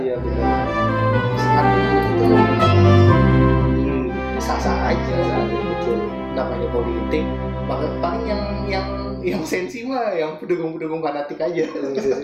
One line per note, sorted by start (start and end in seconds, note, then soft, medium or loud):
0.14 0.62 C2 soft
0.14 0.62 C3 soft
0.14 1.10 E3 soft
0.14 1.10 C4 soft
0.14 1.09 E4 soft
0.39 0.48 C4 soft
0.39 0.49 E4 soft
0.39 0.64 G4 soft
0.39 0.66 G4 soft
0.39 0.63 G5 medium
0.64 1.15 A1 soft
0.64 1.14 A2 soft
0.64 0.90 D5 medium
0.64 0.89 D5 medium
0.64 0.89 D6 medium
0.88 0.98 C4 soft
0.88 0.97 E4 soft
0.88 1.12 C5 soft
0.88 1.14 C5 soft
0.88 1.14 C6 medium
1.13 2.12 B1 medium
1.13 2.11 B2 medium
1.13 2.07 G3 soft
1.13 2.07 B3 soft
1.13 2.07 D4 soft
1.13 1.24 B4 medium
1.13 1.40 B4 medium
1.13 1.21 B5 medium
1.36 1.47 D4 medium
1.36 1.47 G4 medium
1.36 1.61 A4 medium
1.36 1.63 A4 medium
1.36 1.61 A5 medium
1.62 2.10 G4 medium
1.62 2.11 G4 medium
1.62 2.11 G5 medium
1.86 1.95 D4 medium
1.86 1.95 G4 medium
2.10 2.59 A1 medium
2.10 2.59 A2 medium
2.10 2.56 F3 medium
2.10 2.56 C4 medium
2.10 2.56 F4 medium
2.10 3.07 F4 medium
2.34 2.58 A4 medium
2.34 2.44 A4 medium
2.34 2.40 A5 medium
2.59 3.10 G1 medium
2.59 3.10 G2 medium
2.59 3.87 G3 medium
2.59 3.06 B3 medium
2.59 3.09 B3 medium
2.59 3.09 F4 medium
2.59 2.71 E5 medium
2.59 2.69 E5 medium
2.59 2.65 E6 medium
2.83 2.95 D5 medium
2.83 3.09 D5 medium
2.83 3.10 D6 medium
3.09 3.91 C2 medium
3.09 3.82 C3 medium
3.09 3.56 C3 medium
3.09 3.86 C4 medium
3.09 3.87 C4 soft
3.09 3.86 E4 medium
3.09 3.87 E4 soft
3.09 3.59 C5 medium
3.09 3.62 C5 soft
3.09 3.61 C6 medium
3.61 3.69 C3 medium
3.86 4.11 D3 medium
4.12 5.90 C2 soft
4.12 5.90 C3 soft
4.12 4.35 G3 soft
4.12 4.36 C4 soft
4.12 4.36 G4 soft
4.37 4.62 A#3 soft
4.37 4.63 A#3 soft
4.37 4.62 E4 soft
4.61 4.87 G3 soft
4.61 4.88 C4 soft
4.61 4.86 G4 soft
4.86 5.12 A#3 soft
4.86 5.13 A#3 soft
4.86 5.11 E4 soft
5.11 5.35 F3 soft
5.11 5.36 C4 soft
5.11 5.35 G#4 soft
5.36 5.63 G#3 soft
5.36 5.62 F4 soft
5.36 5.63 F4 soft
5.61 5.89 F3 soft
5.61 5.88 G#4 soft
5.65 5.90 C4 soft
5.88 6.15 G#3 soft
5.88 6.14 F4 soft
5.88 6.16 F4 soft
6.14 9.00 C2 soft
6.14 8.99 C3 soft
6.14 9.00 G3 soft
6.14 9.00 C4 soft
6.14 8.99 E4 soft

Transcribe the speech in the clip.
Iya, benar. Ya, artinya kan itu hmm, sah-sah aja. Biasa aja betul. namanya politik maka paling yang yang yang sensi mah yang pendukung-pendukung fanatik aja